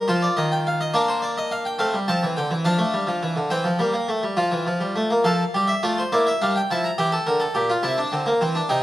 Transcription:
0.08 F3 F4 C5
0.22 D5
0.37 D#3 D#5
0.52 G5
0.67 F5
0.81 D#5
0.94 A#3 D4 D5
1.08 C5
1.22 D5
1.38 D#5
1.51 F5
1.65 G5
1.79 A3 C4 F5
1.94 G3
2.08 F3 C4 A5
2.23 E3
2.37 D3 G5
2.51 E3
2.65 F3 D4 F5
2.78 A3
2.94 G3
3.07 F3
3.23 E3
3.36 D3
3.50 E3 C4 G5
3.64 F3
3.79 G3 A#3
3.94 A#3
4.08 A3
4.23 G3
4.37 F3 F4
4.52 E3
4.67 F3
4.80 G3
4.96 A3
5.10 A#3
5.24 F3 A4 F5
5.54 G3 G4
5.67 E5
5.83 A3 F4 D5
5.98 C5
6.12 A#3 E4 D5
6.27 E5
6.42 G3 D4 F5
6.56 G5
6.71 F3 E4 A5
6.84 A#5
6.98 E3 G4 G5
7.12 A4
7.27 D3 A#4
7.40 A4
7.54 A#2 G4
7.70 F4
7.83 C3 E4 A5
7.98 D4
8.12 D3 C4
8.26 A#3
8.41 E3 C4
8.55 D4
8.69 C3 D#4 G5

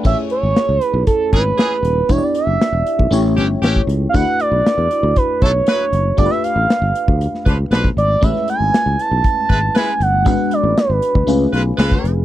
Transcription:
0.03 A1 A3 C#4 E4 G#4 C#5 E5, kick, crash
0.30 C#5, closed hi-hat
0.43 G#1
0.56 snare, closed hi-hat
0.69 C#2
0.81 B4, closed hi-hat
0.94 B1
1.07 A4, kick, closed hi-hat
1.32 G#1 E3 C#4 G#4 B4, kick, closed hi-hat
1.58 E3 C#4 G#4, snare, closed hi-hat
1.83 D#1, closed hi-hat
2.09 E1 B3 D4 E4 G4 C#5, kick, closed hi-hat
2.18 D5
2.23 D5
2.35 E5, closed hi-hat
2.47 F#1
2.61 snare, closed hi-hat
2.72 E1
2.87 closed hi-hat
2.99 B1, kick
3.11 A1 A3 C#4 E4 G4 C#5, closed hi-hat
3.36 G1 E3 C#4 G4, closed hi-hat
3.62 A1 E3 C#4 G4, snare, closed hi-hat
3.76 kick
3.87 C#2, closed hi-hat
4.09 F5
4.13 D2 A3 D4 E4 F#4 B4 F#5, kick, closed hi-hat
4.40 D5, closed hi-hat
4.51 B1
4.66 snare, closed hi-hat
4.78 E2
4.91 closed hi-hat
5.03 D2
5.16 B4, kick, closed hi-hat
5.42 B1 F#3 E4 A4 C#5, kick, closed hi-hat
5.67 F#3 E4 B4, snare, closed hi-hat
5.93 F#1, closed hi-hat
6.17 G1 A3 D4 F4 G4 A4 D5, kick, closed hi-hat
6.26 B4
6.31 E5, snare
6.43 F5, closed hi-hat
6.56 A1
6.70 snare, closed hi-hat
6.82 G1
6.95 closed hi-hat
7.08 D2, kick
7.21 closed hi-hat
7.35 snare
7.46 C#2 F3 D4 B4, kick, closed hi-hat
7.71 B1 F3 D4 B4, snare, closed hi-hat
7.84 kick
7.97 G#1 D5, closed hi-hat
8.21 A1 G#3 A3 C#4 E4 B4 E5, kick, closed hi-hat
8.36 snare
8.48 G#5, closed hi-hat
8.60 G#1
8.74 snare, closed hi-hat
8.86 C#2
8.99 A5, closed hi-hat
9.11 B1
9.24 kick, closed hi-hat
9.49 G#1 G#3 E4 B4, kick, closed hi-hat
9.75 G#3 E4 B4 G#5, snare, closed hi-hat
10.00 G1 F#5, closed hi-hat
10.25 G#1 G#3 B3 D4 F#4 B4, kick, closed hi-hat
10.51 D5, closed hi-hat
10.63 A1
10.78 B4, snare, closed hi-hat
10.90 G#1
11.02 closed hi-hat
11.15 D2, kick
11.27 C#2 A3 C#4 F4 G#4 B4, closed hi-hat
11.53 B1 G#3 F4 B4, closed hi-hat
11.77 C#2 G#3 F4 B4, snare, closed hi-hat
11.92 kick
12.04 F1, closed hi-hat

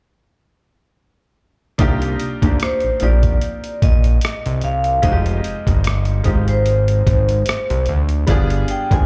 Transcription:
1.78 C2 A#3 D4 D#4 F4 G4, kick, closed hi-hat
2.02 closed hi-hat
2.20 closed hi-hat
2.42 D2 A#3 D4 D#4 F4 G4, kick, closed hi-hat
2.60 C5, cross-stick, closed hi-hat
2.80 A#1, closed hi-hat
3.00 A#1 A#3 C4 D#4 F4 G4 D5, closed hi-hat
3.23 kick, closed hi-hat
3.41 closed hi-hat
3.64 closed hi-hat
3.82 A#1 D#5, kick, closed hi-hat
4.04 closed hi-hat
4.21 cross-stick, closed hi-hat
4.46 C2, closed hi-hat
4.61 C2 F5, closed hi-hat
4.84 closed hi-hat
5.02 F1 G#3 C4 D#4 F4 F#4 D#5, kick, closed hi-hat
5.12 G4
5.26 closed hi-hat
5.44 closed hi-hat
5.67 G1, kick, closed hi-hat
5.84 cross-stick, closed hi-hat
6.05 closed hi-hat
6.24 G#1 G#3 C4 D#4 F4 G4, kick, closed hi-hat
6.48 C5, closed hi-hat
6.66 closed hi-hat
6.88 closed hi-hat
7.07 G#1, kick, closed hi-hat
7.29 closed hi-hat
7.46 cross-stick, closed hi-hat
7.70 C2, closed hi-hat
7.86 D2, closed hi-hat
8.09 closed hi-hat
8.27 G1 G3 B3 D4 F4 G#4, kick, closed hi-hat
8.50 closed hi-hat
8.68 G5, closed hi-hat
8.90 G#1 G3 B3 D4 F4 G#4 G#5, kick, closed hi-hat

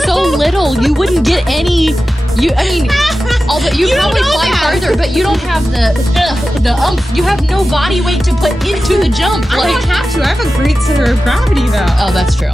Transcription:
Already playing: E4 A4 E5
0.04 A3, kick, closed hi-hat
0.14 D2, closed hi-hat
0.24 A3, cross-stick, open hi-hat
0.34 D2 A3, closed hi-hat
0.45 kick, cross-stick, snare, closed hi-hat
0.55 A#3, closed hi-hat
0.65 D2 A#3, open hi-hat
0.75 D2 A3, cross-stick, closed hi-hat
0.86 A3, kick, closed hi-hat
0.96 A2 G#3, cross-stick, closed hi-hat
1.06 A3, open hi-hat
1.16 A2 A3, closed hi-hat
1.26 A3, kick, cross-stick, snare, closed hi-hat
1.37 closed hi-hat
1.47 E1 C#4, cross-stick, open hi-hat
1.57 E1 A3, closed hi-hat
1.67 A3 E4, kick, cross-stick, closed hi-hat
1.77 A1, closed hi-hat
1.88 A3, cross-stick, open hi-hat
1.98 A1 A3, closed hi-hat
2.08 kick, snare, closed hi-hat
2.18 A#3, cross-stick, closed hi-hat
2.28 E1 A#3, open hi-hat
2.39 E1, cross-stick, closed hi-hat
2.49 A3, kick, closed hi-hat
2.59 A1 G#3, closed hi-hat
2.69 A3, cross-stick, open hi-hat
2.79 A1 A3, closed hi-hat
2.90 A3, kick, cross-stick, snare, closed hi-hat
3.00 closed hi-hat
3.10 A2 A3, open hi-hat
3.20 A2 A3, cross-stick, closed hi-hat
3.30 kick, closed hi-hat
3.41 D2 A#3, cross-stick, closed hi-hat
3.51 A#3, open hi-hat
3.61 D2, closed hi-hat
3.71 A3, kick, cross-stick, snare, closed hi-hat
3.81 G#3, closed hi-hat
3.92 D2 A3, cross-stick, open hi-hat
4.02 D2 A3, closed hi-hat
4.12 A3, kick, closed hi-hat
4.22 A2, cross-stick, closed hi-hat
4.32 A3, open hi-hat
4.43 A2 A3, cross-stick, closed hi-hat
4.53 kick, snare, closed hi-hat
4.63 A#3, closed hi-hat
4.73 A1 A#3, cross-stick, open hi-hat
4.83 A1, closed hi-hat
4.94 A3, kick, cross-stick, closed hi-hat
5.04 A1 G#3, closed hi-hat
5.14 A3, open hi-hat
5.24 A1 A3, cross-stick, closed hi-hat
5.34 A3, kick, snare, closed hi-hat
5.45 cross-stick, closed hi-hat
5.55 E1 A3, open hi-hat
5.65 E1 A3, closed hi-hat
5.75 kick, cross-stick, closed hi-hat
5.86 A1 A#3, closed hi-hat
5.96 A#3, cross-stick, open hi-hat
6.06 A1, closed hi-hat
6.16 A3, kick, snare, closed hi-hat
6.26 G#3, cross-stick, closed hi-hat
6.37 A2 A3, open hi-hat
6.47 A2 A3, cross-stick, closed hi-hat
6.57 A3, kick, closed hi-hat
6.67 D2, closed hi-hat
6.77 A3, cross-stick, open hi-hat
6.88 D2 A3, closed hi-hat
6.98 kick, cross-stick, snare, closed hi-hat
7.08 A#3, closed hi-hat
7.18 D2 A#3, open hi-hat
7.28 D2, cross-stick, closed hi-hat
7.39 A3, kick, closed hi-hat
7.49 C#2 G#3, cross-stick, closed hi-hat
7.59 open hi-hat
7.69 C#2 A#3, closed hi-hat
8.20 A3 E4, kick, cross-stick, closed hi-hat
8.30 A1, closed hi-hat
8.41 A3, open hi-hat
8.51 A1 A3 E4, cross-stick, closed hi-hat
8.61 kick, snare, closed hi-hat
8.71 A#3, cross-stick, closed hi-hat
8.81 E1 A#3 G#4, open hi-hat
8.92 E1, closed hi-hat
9.02 A3, kick, cross-stick, closed hi-hat
9.12 A1 G#3 A4, closed hi-hat
9.22 A3, cross-stick, open hi-hat
9.32 A1 A3, closed hi-hat
9.43 kick, snare, closed hi-hat
9.53 A4, cross-stick, closed hi-hat
9.63 A2 A3, open hi-hat
9.73 A2 A3, cross-stick, closed hi-hat
9.83 A4, kick, closed hi-hat
9.94 D2 A#3, closed hi-hat
10.04 A#3, cross-stick, open hi-hat
10.14 D2 A4, closed hi-hat
10.24 A3, kick, cross-stick, snare, closed hi-hat
10.35 G#3, closed hi-hat
10.45 D2 A3 C#5, open hi-hat
10.55 D2 A3, cross-stick, closed hi-hat
10.65 A3, kick, closed hi-hat
10.75 A2 D5, cross-stick, closed hi-hat
10.86 A3, open hi-hat
10.96 A2 A3, closed hi-hat
11.06 kick, cross-stick, snare, closed hi-hat
11.16 A#3 D5, closed hi-hat
11.26 E1 A#3, cross-stick, open hi-hat
11.37 E1, closed hi-hat
11.47 A3 C#4 G#4, kick, closed hi-hat
11.57 A1 G#3, cross-stick, closed hi-hat
11.67 A3, open hi-hat
11.77 A1 A3 G#4, cross-stick, closed hi-hat
11.88 kick, snare, closed hi-hat
11.98 closed hi-hat
12.08 E1 A3 A4, cross-stick, open hi-hat
12.18 E1 A3, closed hi-hat
12.28 kick, cross-stick, closed hi-hat

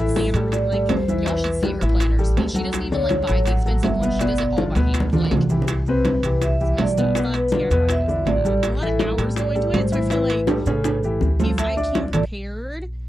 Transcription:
Already playing: A1 E3 E4 A4 E5
0.16 high bongo, high conga, high timbale, low timbale, maracas
0.34 A2 G3 G4 A4, high bongo, high conga, high timbale, maracas
0.52 D5, high bongo, high conga, high timbale, maracas
0.71 G3 G4 A4, high conga, maracas
0.89 E2 C5, high bongo, low bongo, high conga, high timbale, low timbale, maracas
1.08 E3 E4 E5, high bongo, high conga, maracas
1.26 E3 E4 B4 E5, high bongo, high conga, high timbale, maracas
1.44 high bongo, high conga, high timbale, maracas
1.63 G3 G4 B4, high bongo, high conga, low timbale, maracas
1.81 A1 E3 E4 E5, high bongo, high timbale, maracas
2.00 high bongo, high conga, high timbale, maracas
2.18 G3 G4 A4, high conga, maracas
2.36 D2, high bongo, low bongo, high conga, high timbale, low timbale, maracas
2.54 F#3 F#4 A4, high bongo, high conga, maracas
2.73 high bongo, high conga, high timbale, maracas
2.92 D3 D4 C#5, high bongo, high conga, maracas
3.09 high bongo, high conga, high timbale, low timbale, maracas
3.27 A1 F#3 F#4 A4, high bongo, high conga, high timbale, maracas
3.46 F#5, high bongo, high conga, high timbale, maracas
3.66 F#3 F#4 A4, high conga, maracas
3.83 G1 E5, high bongo, low bongo, high conga, high timbale, low timbale, maracas
4.02 B2 B3 B4, high bongo, high conga, maracas
4.19 B2 B3 B4 D5, high bongo, high conga, high timbale, maracas
4.38 high bongo, high conga, high timbale, maracas
4.57 D3 D4 F4, high bongo, high conga, low timbale, maracas
4.75 D2 B2 B3 B4, high bongo, high conga, high timbale, maracas
4.94 high bongo, high timbale, maracas
5.00 high conga
5.13 D3 D4 F4, low conga, maracas
5.25 low conga
5.31 C2, high bongo, low bongo, high timbale, low timbale, maracas
5.37 low conga
5.49 E3 E4 G4, high bongo, low conga, maracas
5.62 low conga
5.68 high bongo, high conga, high timbale, maracas
5.86 C3 C4 B4, high bongo, high conga, maracas
6.05 high bongo, high conga, high timbale, low timbale, maracas
6.23 C2 E3 E4 G4, high bongo, high conga, high timbale, maracas
6.42 E5, high bongo, high conga, high timbale, maracas
6.60 E3 E4 G4, high conga, maracas
6.78 B1 D5, high bongo, low bongo, high conga, high timbale, low timbale, maracas
6.97 B2 B3 B4, high bongo, high conga, maracas
7.15 B2 B3 B4, high bongo, high timbale, maracas
7.34 B4, high bongo, high conga, high timbale, maracas
7.52 D3 D4 F4, high bongo, high conga, low timbale, maracas
7.71 E2 B2 B3 B4, high bongo, high timbale, maracas
7.89 E5, high bongo, high conga, high timbale, maracas
8.07 D3 D4 E4, high conga, maracas
8.25 A1 D5, high bongo, low bongo, high conga, high timbale, low timbale, maracas
8.45 G3 G4 A4, high bongo, high conga, maracas
8.63 high bongo, high timbale, maracas
8.81 E3 E4 A4 E5, high bongo, high conga, maracas
8.99 high bongo, high conga, high timbale, low timbale, maracas
9.18 A2 G3 G4 A4, high bongo, high conga, high timbale, maracas
9.36 D5, high bongo, high conga, high timbale, maracas
9.55 G3 G4 A4, high conga, maracas
9.74 A2 C5, high bongo, low bongo, high conga, high timbale, low timbale, maracas
9.92 E3 E4 E5, high bongo, high conga, maracas
10.10 E3 E4 B4 E5, high bongo, high conga, high timbale, maracas
10.29 high bongo, high conga, high timbale, maracas
10.47 G3 G4 A4, high bongo, high conga, high timbale, maracas
10.66 A2 C#3 C#4 A4 C#5, high bongo, high timbale, maracas
10.84 high bongo, high conga, high timbale, maracas
11.03 E3 E4 G4, high conga, maracas
11.21 D2, high bongo, low bongo, high conga, maracas
11.39 F3 F4 A4, high bongo, high conga, low timbale, maracas
11.58 A3 A4 E5 A5, high bongo, high conga, high timbale, maracas
11.77 D4 D5 D6, high bongo, high conga, maracas
11.95 high bongo, high conga, high timbale, low timbale, maracas
12.13 A1 A3 A4 D5 A5, high bongo, high conga, low conga, high timbale, maracas

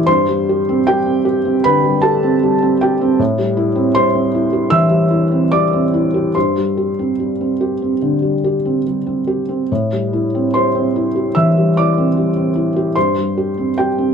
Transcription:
Already playing: E3 A3 C4 G4 D5 E5 E6
0.07 G2 C5 C6
0.28 G3
0.49 G4
0.69 C4
0.87 G3 G4 G5
1.06 C4
1.25 G4
1.45 C4
1.64 D3 B4 B5
1.84 G3
2.02 G4 A4 A5
2.23 C4
2.43 G3
2.62 C4
2.81 G4 G5
3.01 C4
3.19 A2
3.38 G3
3.57 E4
3.76 C4
3.95 G3 C5 C6
4.15 C4
4.34 E4
4.53 G4
4.70 E3 E5 E6
4.91 G3
5.11 E4
5.32 C4
5.52 G3 D5 D6
5.73 C4
5.94 E4
6.14 G4
6.35 G2 C5 C6
6.58 G3
6.77 G4
6.99 C4
7.20 G3
7.41 C4
7.61 G4
7.82 C4
8.02 D3
8.22 G3
8.44 G4
8.65 C4
8.87 G3
9.07 C4
9.27 G4
9.49 C4
9.72 A2
9.93 G3
10.13 E4
10.35 C4
10.54 G3 C5 C6
10.75 C4
10.96 E4
11.16 G4
11.35 E3 E5 E6
11.57 G3
11.77 E4 D5 D6
11.98 C4
12.17 G3
12.36 C4
12.56 E4
12.76 G4
12.96 G2 C5 C6
13.18 G3
13.38 G4
13.58 C4
13.78 G3 G4 G5
13.98 C4

